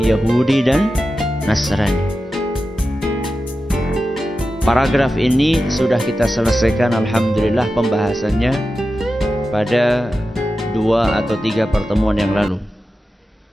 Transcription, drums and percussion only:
0.03 kick medium
0.03 closed hi-hat medium
0.03 shaker medium
0.26 closed hi-hat soft
0.26 shaker soft
0.49 cross-stick medium
0.49 closed hi-hat soft
0.72 kick medium
0.72 closed hi-hat soft
0.72 shaker medium
0.95 kick medium
0.95 closed hi-hat medium
0.95 shaker medium
1.18 cross-stick medium
1.18 closed hi-hat soft
1.18 shaker soft
1.41 closed hi-hat soft
1.41 shaker medium
1.64 closed hi-hat soft
1.64 shaker medium
1.87 kick medium
1.87 cross-stick medium
1.87 closed hi-hat medium
1.87 shaker medium
2.10 closed hi-hat soft
2.10 shaker soft
2.32 cross-stick medium
2.32 closed hi-hat soft
2.55 kick medium
2.55 closed hi-hat soft
2.55 shaker medium
2.78 kick medium
2.78 closed hi-hat medium
2.78 shaker medium
3.01 closed hi-hat soft
3.01 shaker soft
3.24 cross-stick medium
3.24 closed hi-hat soft
3.24 shaker medium
3.47 closed hi-hat soft
3.47 shaker medium
3.70 kick medium
3.70 closed hi-hat medium
3.70 shaker medium
3.93 closed hi-hat soft
3.93 shaker soft
4.16 cross-stick medium
4.16 closed hi-hat soft
4.39 kick medium
4.39 closed hi-hat soft
4.39 shaker medium
4.61 kick medium
4.61 closed hi-hat medium
4.61 shaker medium
4.85 cross-stick medium
4.85 closed hi-hat soft
4.85 shaker soft
5.08 closed hi-hat soft
5.31 closed hi-hat soft
5.31 shaker medium
5.53 kick medium
5.53 cross-stick medium
5.53 closed hi-hat medium
5.53 shaker medium
5.76 closed hi-hat soft
5.76 shaker soft
6.00 cross-stick medium
6.00 closed hi-hat soft
6.00 shaker medium
6.22 kick medium
6.22 closed hi-hat soft
6.22 shaker medium
6.45 kick medium
6.45 closed hi-hat medium
6.45 shaker medium
6.68 closed hi-hat soft
6.68 shaker soft
6.92 cross-stick medium
6.92 closed hi-hat soft
7.14 closed hi-hat soft
7.14 shaker medium
7.38 kick medium
7.38 closed hi-hat medium
7.61 closed hi-hat soft
7.84 cross-stick medium
7.84 closed hi-hat soft
8.06 kick soft
8.06 closed hi-hat soft
8.29 kick medium
8.29 closed hi-hat medium
8.52 cross-stick medium
8.52 closed hi-hat soft
8.75 closed hi-hat soft
8.98 kick soft
8.98 closed hi-hat soft
9.21 kick medium
9.21 cross-stick medium
9.21 closed hi-hat medium
9.44 closed hi-hat soft
9.67 cross-stick medium
9.67 closed hi-hat soft
9.90 kick soft
9.90 closed hi-hat soft
10.12 kick medium
10.12 closed hi-hat medium
10.35 closed hi-hat soft
10.58 cross-stick medium
10.58 closed hi-hat soft
10.81 kick soft
10.81 closed hi-hat soft
11.04 kick medium
11.04 closed hi-hat medium
11.27 closed hi-hat soft
11.50 cross-stick medium
11.50 closed hi-hat soft
11.73 kick soft
11.73 closed hi-hat soft
11.96 kick medium
11.96 closed hi-hat soft
12.19 cross-stick medium
12.19 closed hi-hat soft
12.42 closed hi-hat soft

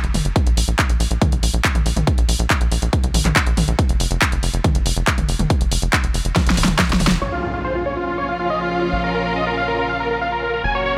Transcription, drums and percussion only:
0.04 closed hi-hat medium
0.14 open hi-hat medium
0.14 mid tom medium
0.25 closed hi-hat medium
0.36 kick loud
0.36 closed hi-hat medium
0.47 closed hi-hat medium
0.57 open hi-hat loud
0.68 closed hi-hat medium
0.79 kick loud
0.79 clap loud
0.79 closed hi-hat medium
0.89 closed hi-hat medium
1.00 open hi-hat medium
1.11 closed hi-hat medium
1.22 kick loud
1.22 closed hi-hat medium
1.22 mid tom medium
1.32 closed hi-hat medium
1.43 open hi-hat medium
1.54 closed hi-hat medium
1.64 kick loud
1.64 clap loud
1.64 closed hi-hat medium
1.75 closed hi-hat medium
1.75 mid tom medium
1.86 open hi-hat medium
1.97 closed hi-hat medium
1.97 mid tom medium
2.07 kick loud
2.07 closed hi-hat medium
2.18 closed hi-hat medium
2.29 open hi-hat loud
2.39 closed hi-hat medium
2.50 kick loud
2.50 clap loud
2.50 closed hi-hat medium
2.61 closed hi-hat medium
2.72 open hi-hat medium
2.82 closed hi-hat medium
2.93 kick loud
2.93 closed hi-hat medium
3.04 closed hi-hat medium
3.14 open hi-hat loud
3.14 mid tom medium
3.25 clap soft
3.25 closed hi-hat medium
3.25 mid tom medium
3.36 kick loud
3.36 clap loud
3.36 closed hi-hat medium
3.47 closed hi-hat medium
3.57 open hi-hat medium
3.57 mid tom medium
3.68 closed hi-hat medium
3.79 kick loud
3.79 closed hi-hat medium
3.89 closed hi-hat medium
4.00 open hi-hat medium
4.11 closed hi-hat medium
4.22 kick loud
4.22 clap loud
4.22 closed hi-hat medium
4.32 closed hi-hat medium
4.43 open hi-hat medium
4.54 closed hi-hat medium
4.64 kick loud
4.64 closed hi-hat medium
4.64 mid tom medium
4.75 closed hi-hat medium
4.86 open hi-hat medium
4.97 closed hi-hat medium
5.07 kick loud
5.07 clap loud
5.07 closed hi-hat medium
5.18 closed hi-hat medium
5.18 mid tom medium
5.29 open hi-hat medium
5.39 closed hi-hat medium
5.39 mid tom medium
5.50 kick loud
5.50 closed hi-hat medium
5.61 closed hi-hat medium
5.72 open hi-hat loud
5.82 closed hi-hat medium
5.93 kick loud
5.93 clap loud
5.93 closed hi-hat medium
6.04 closed hi-hat medium
6.14 open hi-hat medium
6.25 closed hi-hat medium
6.36 kick loud
6.36 snare medium
6.36 closed hi-hat medium
6.47 snare medium
6.47 closed hi-hat medium
6.57 open hi-hat medium
6.57 mid tom medium
6.64 snare medium
6.64 closed hi-hat medium
6.64 mid tom medium
6.79 kick loud
6.79 snare medium
6.79 clap loud
6.79 closed hi-hat medium
6.89 snare medium
6.89 closed hi-hat medium
7.00 open hi-hat medium
7.00 mid tom medium
7.07 snare loud
7.07 closed hi-hat medium

